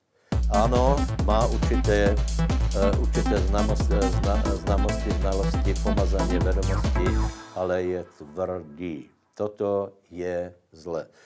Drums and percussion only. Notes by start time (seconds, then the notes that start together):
0.32 kick, closed hi-hat
0.43 closed hi-hat
0.54 closed hi-hat, open hi-hat
0.65 closed hi-hat
0.75 kick, snare, closed hi-hat
0.87 snare, closed hi-hat
0.97 kick, closed hi-hat, open hi-hat
1.08 closed hi-hat
1.19 kick, closed hi-hat
1.30 closed hi-hat
1.41 closed hi-hat, open hi-hat
1.52 snare, closed hi-hat
1.62 kick, snare, closed hi-hat
1.74 closed hi-hat
1.84 closed hi-hat, open hi-hat
1.95 closed hi-hat
2.06 kick, closed hi-hat
2.17 snare, closed hi-hat
2.28 closed hi-hat, open hi-hat
2.39 closed hi-hat
2.49 kick, snare, closed hi-hat
2.61 snare, closed hi-hat
2.71 closed hi-hat, open hi-hat
2.82 closed hi-hat
2.93 kick, closed hi-hat
3.04 closed hi-hat
3.15 closed hi-hat, open hi-hat
3.26 closed hi-hat
3.36 kick, snare, closed hi-hat
3.48 closed hi-hat
3.58 closed hi-hat, open hi-hat
3.69 closed hi-hat
3.80 kick, closed hi-hat
3.91 closed hi-hat
4.01 closed hi-hat, open hi-hat
4.13 closed hi-hat
4.24 kick, snare, closed hi-hat
4.34 snare, closed hi-hat
4.45 kick, closed hi-hat, open hi-hat
4.56 closed hi-hat
4.67 kick, closed hi-hat
4.78 closed hi-hat
4.89 closed hi-hat, open hi-hat
4.99 snare, closed hi-hat
5.09 kick, snare, closed hi-hat
5.21 closed hi-hat
5.32 closed hi-hat, open hi-hat
5.43 closed hi-hat
5.54 kick, closed hi-hat
5.65 snare, closed hi-hat
5.76 closed hi-hat, open hi-hat
5.87 closed hi-hat
5.97 kick, snare, closed hi-hat
6.08 snare, closed hi-hat
6.19 closed hi-hat, open hi-hat
6.30 closed hi-hat
6.41 kick, closed hi-hat
6.52 closed hi-hat
6.62 closed hi-hat, open hi-hat
6.74 closed hi-hat
6.84 kick, snare, closed hi-hat
6.95 closed hi-hat
7.06 kick, crash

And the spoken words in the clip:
Ano, má určité, e, určité znamosti, zna, znamosti, znalosti, pomazaně, vedomosti, ale je tvrdý. Toto je zle,